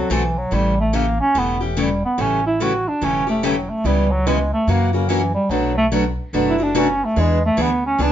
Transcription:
0.00 bass clarinet F#3
0.10 upright bass B1, steel-string acoustic guitar D3 A3 C4 F#4 A4, bass clarinet E3
0.38 bass clarinet F#3
0.51 upright bass A1, steel-string acoustic guitar C#3 E3 A3 C#4 G4, bass clarinet G3
0.80 bass clarinet A3
0.93 steel-string acoustic guitar C#3 E3 A3 C#4 G4, bass clarinet A#3
1.20 bass clarinet C#4
1.35 upright bass E1, steel-string acoustic guitar C#3 E3 A3 C#4 G4
1.39 bass clarinet B3
1.61 bass clarinet E3, steel-string acoustic guitar A3 C#4 G4
1.77 steel-string acoustic guitar C#3 E3 A3 C#4 G4, bass clarinet G3
2.05 bass clarinet B3
2.18 upright bass A1, steel-string acoustic guitar C#3 E3 G3 A3 C#4 E4 G4 A4, bass clarinet C#4
2.47 bass clarinet E4
2.60 steel-string acoustic guitar C#3 E3 G3 A3 C#4 E4 G4 A4, bass clarinet F#4
2.88 bass clarinet D4
3.01 upright bass E1, steel-string acoustic guitar C#3 E3 G3 A3 C#4 E4 G4 A4, bass clarinet C#4
3.27 steel-string acoustic guitar A3 C#4 G4, bass clarinet A3
3.43 steel-string acoustic guitar C#3 E3 G3 A3 C#4 E4 G4 A4, bass clarinet F#3
3.70 bass clarinet A3
3.84 upright bass C#2, steel-string acoustic guitar C#3 E3 G3 B3 C#4 E4 G4 B4, bass clarinet G3
4.11 bass clarinet F#3
4.26 steel-string acoustic guitar C#3 E3 G3 B3 C#4 E4 G4 B4, bass clarinet G#3
4.53 bass clarinet A3
4.67 upright bass F#2, steel-string acoustic guitar C#3 E3 F#3 A#3 C#4 E4 F#4 A#4, bass clarinet A#3
4.93 bass clarinet C#3, steel-string acoustic guitar A#3 C#4 F#4
5.09 steel-string acoustic guitar C#3 E3 F#3 A#3 C#4 E4 F#4 A#4, bass clarinet E3
5.34 bass clarinet G3
5.49 upright bass B1, steel-string acoustic guitar B2 F#3 A3 D4 F#4 B4, bass clarinet F#3
5.77 bass clarinet A3
5.92 steel-string acoustic guitar B2 F#3 A3 D4 F#4 B4
6.33 upright bass F#1, steel-string acoustic guitar B2 F#3 A3 D4 F#4 B4
6.50 bass clarinet E4
6.58 steel-string acoustic guitar A3 D4 F#4
6.63 bass clarinet D4
6.75 steel-string acoustic guitar B2 F#3 A3 D4 F#4 B4, bass clarinet C#4
7.04 bass clarinet A3
7.16 upright bass E2, steel-string acoustic guitar E3 B3 D4 G#4 B4, bass clarinet G#3
7.45 bass clarinet A3
7.57 upright bass D2, steel-string acoustic guitar E3 B3 D4 G#4 B4
7.61 bass clarinet B3
7.86 bass clarinet C#4
7.98 upright bass C#2, steel-string acoustic guitar E3 B3 D4 G#4 B4, bass clarinet D4

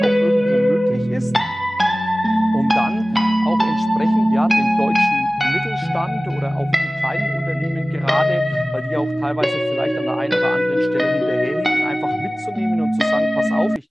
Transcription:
Already playing: tine electric piano E2 E3
0.00 tine electric piano G#3, lead electric guitar B4
0.46 tine electric piano E3
0.90 tine electric piano B1 B2
1.35 tine electric piano F#2, lead electric guitar B5
1.80 tine electric piano F#3, lead electric guitar A5
2.24 tine electric piano A3
2.69 tine electric piano F#3, lead electric guitar G#5
3.14 tine electric piano A3, lead electric guitar B5
3.59 tine electric piano F#3, lead electric guitar A5
4.03 tine electric piano A3
4.49 tine electric piano F#3, lead electric guitar G#5
4.93 tine electric piano C#2, lead electric guitar G#5
5.38 tine electric piano C#3, lead electric guitar F#5
5.82 tine electric piano E3
6.28 tine electric piano C#3
6.73 tine electric piano E3, lead electric guitar E5
7.17 tine electric piano C#3
7.62 tine electric piano E3
8.07 tine electric piano C#3, lead electric guitar D#5
8.52 tine electric piano B2
8.96 tine electric piano D#4
9.41 tine electric piano F#4, lead electric guitar C#5
9.86 tine electric piano D#4
10.31 tine electric piano F#3, lead electric guitar B4
10.76 tine electric piano D#4
11.00 lead electric guitar D#5
11.21 tine electric piano F#4
11.66 tine electric piano D#4, lead electric guitar F#5
12.11 tine electric piano A2
12.56 tine electric piano A3
13.00 tine electric piano C#4, lead electric guitar D#5
13.45 tine electric piano A3

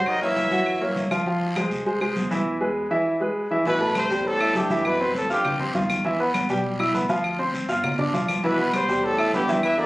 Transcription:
Already playing: upright bass F#2, grand piano F#3 F#4 F#5
0.06 baritone saxophone D#3, trumpet D#5, high conga, long guiro, claves
0.22 baritone saxophone E3, grand piano A#3 A#4 C#5, trumpet E5, high conga
0.36 high conga, short guiro
0.51 upright bass F#2, grand piano F#3 F#4 F#5, high conga, short guiro
0.66 high conga, long guiro, claves
0.81 upright bass F#2, grand piano A#3 A#4 C#5, high conga
0.96 upright bass F2, high conga, short guiro
1.11 grand piano F3 F4 F5, high conga, short guiro, claves
1.26 grand piano F3 F4 F5, high conga, long guiro
1.41 high conga
1.56 grand piano G#3 G#4 C5, high conga, short guiro, claves
1.71 upright bass C2, high conga, short guiro
1.86 grand piano G#3 G#4 C5, high conga, long guiro
2.01 grand piano G#3 G#4 C5, high conga, claves
2.16 upright bass E2, high conga, short guiro
2.31 grand piano E3 E4 E5, high conga, short guiro
2.61 grand piano G#3 G#4 B4
2.91 grand piano E3 E4 E5
3.20 grand piano G#3 G#4 B4
3.51 grand piano E3 E4 E5
3.65 upright bass A1, baritone saxophone B2, grand piano E3 E4 E5, trumpet B4, high conga, long guiro
3.81 grand piano A3 A4 A5, high conga
3.95 baritone saxophone C3, trumpet C5, high conga, short guiro, claves
4.10 upright bass E2, grand piano G3 G4 G5, high conga, short guiro
4.25 baritone saxophone A2, trumpet A4, high conga, long guiro
4.40 grand piano E4 E5 E6, high conga, claves
4.54 upright bass F#2, baritone saxophone G2, grand piano A3 A4 A5, trumpet G4, high conga, short guiro
4.70 grand piano E3 E4 E5, high conga, short guiro
4.85 baritone saxophone B2, trumpet B4, high conga, long guiro, claves
5.00 grand piano C4 C5 C6, high conga
5.14 baritone saxophone A2, trumpet A4, high conga, short guiro
5.30 upright bass F2, baritone saxophone G2, grand piano F4 F5 F6, trumpet G4, high conga, short guiro
5.45 high conga, low conga, long guiro, claves
5.59 grand piano C4 C5 C6, high conga
5.74 upright bass E2, grand piano D#3 F4 F5, high conga, short guiro
5.90 high conga, short guiro, claves
6.04 grand piano E3 E4 E5, high conga, long guiro
6.20 grand piano B3 B4 B5, high conga
6.34 high conga, short guiro, claves
6.49 upright bass B1, grand piano G3 G4 G5, short guiro
6.64 high conga, long guiro
6.79 grand piano E4 E5 E6, high conga, claves
6.94 upright bass D2, grand piano B3 B4 B5, high conga, short guiro
7.09 grand piano F3 F4 F5, high conga, short guiro
7.24 high conga, long guiro, claves
7.39 grand piano C4 C5 C6, high conga
7.54 high conga, short guiro
7.69 upright bass G1, grand piano F4 F5 F6, high conga, short guiro
7.84 high conga, low conga, long guiro, claves
7.99 grand piano D4 D5 D6, high conga, low conga
8.13 upright bass C2, grand piano F3 F4 F5, high conga, short guiro
8.29 high conga, short guiro, claves
8.44 baritone saxophone B2, grand piano E3 E4 E5, trumpet B4, long guiro
8.58 grand piano B3 B4 B5, high conga
8.73 baritone saxophone C3, trumpet C5, high conga, short guiro, claves
8.88 upright bass E2, grand piano G3 G4 G5, high conga, short guiro
9.03 baritone saxophone A2, trumpet A4, high conga, long guiro
9.18 grand piano E4 E5 E6, high conga, claves
9.33 upright bass E2, baritone saxophone G2, grand piano B3 B4 B5, trumpet G4, high conga, short guiro
9.48 grand piano E3 E4 E5, high conga, short guiro
9.63 baritone saxophone E3, trumpet E5, high conga, long guiro, claves
9.78 baritone saxophone D3, grand piano A#3 A#4 A#5, trumpet D5, high conga

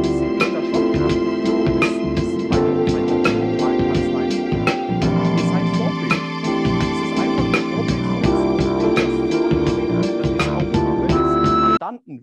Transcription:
Already playing: fretless electric bass D2, string section F3 E5 C6, tine electric piano A3 C4 E4 F4 G4 A#4 D5
0.01 closed hi-hat, muted conga, high conga
0.38 cross-stick, closed hi-hat, muted conga, high conga
0.72 tine electric piano A3 C4 E4 F4, muted fretless electric bass stroke, closed hi-hat, muted conga, low conga
0.76 tine electric piano A4
0.94 fretless electric bass D2, kick, closed hi-hat
1.09 kick, closed hi-hat
1.43 tine electric piano A3 C4 E4 F4, muted fretless electric bass stroke, closed hi-hat, muted conga, high conga
1.48 tine electric piano A4
1.66 fretless electric bass C2, kick
1.82 cross-stick, closed hi-hat
2.02 fretless electric bass D2, high conga
2.15 fretless electric bass F#1, kick, closed hi-hat, muted conga, low conga
2.36 closed hi-hat, high conga
2.50 fretless electric bass G1, tine electric piano A#3 C4 D4 F4, string section G4 F5 G5, kick, closed hi-hat, muted conga
2.55 tine electric piano A4
2.87 fretless electric bass G1, kick, closed hi-hat, muted conga, high conga
3.07 tine electric piano A#3 C4 D4 F4, closed hi-hat
3.12 tine electric piano C5
3.24 fretless electric bass A1, cross-stick, closed hi-hat, muted conga, high conga
3.58 tine electric piano A#3 C4 D4 F4, closed hi-hat, low conga
3.62 tine electric piano G4
3.79 fretless electric bass G1, kick
3.95 fretless electric bass F1, kick, closed hi-hat
4.30 closed hi-hat, muted conga, high conga
4.52 fretless electric bass A1, kick
4.65 tine electric piano G5, cross-stick, closed hi-hat, muted conga
4.88 fretless electric bass A#1, high conga
5.01 fretless electric bass A#1, tine electric piano E3 A3 C4 D4 F5, string section A4 D5 C6 D6, kick, closed hi-hat, muted conga, low conga
5.05 tine electric piano G4
5.23 closed hi-hat, high conga
5.38 closed hi-hat
5.73 closed hi-hat, muted conga, high conga
6.10 cross-stick, closed hi-hat, high conga
6.43 tine electric piano A3 C4 D4 E4, muted fretless electric bass stroke, closed hi-hat, muted conga, low conga
6.48 tine electric piano G4
6.65 fretless electric bass A#1, kick, closed hi-hat
6.81 kick, closed hi-hat, muted conga
7.15 tine electric piano A3 C4 C#4 E4, muted fretless electric bass stroke, closed hi-hat, high conga
7.19 tine electric piano G4
7.23 tine electric piano D4
7.38 fretless electric bass A#1, kick, closed hi-hat
7.51 cross-stick, closed hi-hat, muted conga
7.74 fretless electric bass A1, high conga
7.87 fretless electric bass B1, kick, closed hi-hat, muted conga, low conga
8.08 high conga
8.21 fretless electric bass C2, tine electric piano A#3 D4 E4 F4, string section A#3 G5, kick, closed hi-hat
8.26 tine electric piano G4
8.58 fretless electric bass C2, kick, closed hi-hat, high conga
8.79 tine electric piano A#3 D4 E4 F4, closed hi-hat
8.84 tine electric piano A4
8.95 fretless electric bass C2, cross-stick, closed hi-hat, muted conga, high conga
9.29 tine electric piano A#3 D4 E4 F4, closed hi-hat, low conga
9.34 tine electric piano A#4
9.51 fretless electric bass D2, kick
9.66 fretless electric bass C2, kick, closed hi-hat, muted conga
9.89 fretless electric bass A#1
10.01 tine electric piano D5, closed hi-hat, muted conga, high conga
10.24 fretless electric bass C2, kick, closed hi-hat
10.36 fretless electric bass D2, tine electric piano F5, cross-stick, closed hi-hat, muted conga
10.59 kick, high conga
10.72 fretless electric bass D2, tine electric piano A#3 D4 E4 F4 A5, kick, closed hi-hat, muted conga, low conga
10.77 tine electric piano G4
10.92 fretless electric bass C2, high conga
11.08 fretless electric bass D2, tine electric piano A3 C4 E4 F4, kick, closed hi-hat, muted conga
11.12 tine electric piano G4, flute E6
11.43 kick, closed hi-hat, muted conga, high conga
11.65 tine electric piano A3 C4 E4 F4
11.69 tine electric piano A4

